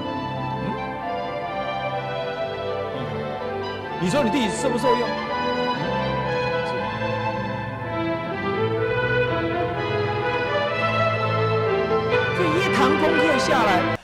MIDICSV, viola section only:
0, 0, Header, 1, 2, 480
1, 0, Start_track
1, 0, Key_signature, 0, "major"
1, 0, Tempo, 478088
1, 42, Time_signature, 2, 2, 24, 8
1, 3890, Key_signature, 0, "minor"
1, 5801, Tempo, 511509
1, 7721, Tempo, 488998
1, 8681, Tempo, 475059
1, 13888, End_track
2, 0, Start_track
2, 0, Title_t, "Viola section"
2, 0, Program_c, 0, 48
2, 540, Note_on_c, 0, 72, 39
2, 987, Note_off_c, 0, 72, 0
2, 1030, Note_on_c, 0, 74, 42
2, 1982, Note_off_c, 0, 74, 0
2, 1984, Note_on_c, 0, 71, 39
2, 2452, Note_off_c, 0, 71, 0
2, 2470, Note_on_c, 0, 69, 45
2, 3400, Note_off_c, 0, 69, 0
2, 3419, Note_on_c, 0, 67, 46
2, 3893, Note_off_c, 0, 67, 0
2, 3894, Note_on_c, 0, 65, 48
2, 4361, Note_off_c, 0, 65, 0
2, 4363, Note_on_c, 0, 69, 57
2, 4840, Note_off_c, 0, 69, 0
2, 4841, Note_on_c, 0, 74, 61
2, 5309, Note_off_c, 0, 74, 0
2, 5313, Note_on_c, 0, 71, 64
2, 5798, Note_off_c, 0, 71, 0
2, 5801, Note_on_c, 0, 72, 58
2, 6267, Note_off_c, 0, 72, 0
2, 6269, Note_on_c, 0, 71, 61
2, 6737, Note_off_c, 0, 71, 0
2, 6749, Note_on_c, 0, 72, 51
2, 7485, Note_off_c, 0, 72, 0
2, 7726, Note_on_c, 0, 64, 65
2, 8172, Note_off_c, 0, 64, 0
2, 8206, Note_on_c, 0, 67, 73
2, 8445, Note_off_c, 0, 67, 0
2, 8449, Note_on_c, 0, 69, 61
2, 8684, Note_off_c, 0, 69, 0
2, 8689, Note_on_c, 0, 71, 74
2, 9166, Note_off_c, 0, 71, 0
2, 9169, Note_on_c, 0, 64, 73
2, 9404, Note_off_c, 0, 64, 0
2, 9415, Note_on_c, 0, 65, 62
2, 9496, Note_off_c, 0, 65, 0
2, 9648, Note_on_c, 0, 68, 75
2, 10112, Note_off_c, 0, 68, 0
2, 10128, Note_on_c, 0, 71, 75
2, 10364, Note_off_c, 0, 71, 0
2, 10373, Note_on_c, 0, 74, 74
2, 10603, Note_off_c, 0, 74, 0
2, 10611, Note_on_c, 0, 76, 83
2, 11079, Note_off_c, 0, 76, 0
2, 11086, Note_on_c, 0, 69, 86
2, 11554, Note_off_c, 0, 69, 0
2, 11577, Note_on_c, 0, 67, 85
2, 11658, Note_off_c, 0, 67, 0
2, 11805, Note_on_c, 0, 69, 76
2, 11886, Note_off_c, 0, 69, 0
2, 12038, Note_on_c, 0, 71, 101
2, 12119, Note_off_c, 0, 71, 0
2, 12279, Note_on_c, 0, 72, 74
2, 12512, Note_off_c, 0, 72, 0
2, 12525, Note_on_c, 0, 67, 90
2, 12990, Note_off_c, 0, 67, 0
2, 12997, Note_on_c, 0, 71, 100
2, 13227, Note_on_c, 0, 72, 80
2, 13235, Note_off_c, 0, 71, 0
2, 13466, Note_on_c, 0, 64, 88
2, 13472, Note_off_c, 0, 72, 0
2, 13888, Note_off_c, 0, 64, 0
2, 13888, End_track
0, 0, End_of_file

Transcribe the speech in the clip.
嗯，利他。你说你弟弟受不受用？嗯，自利。这一堂功课下来，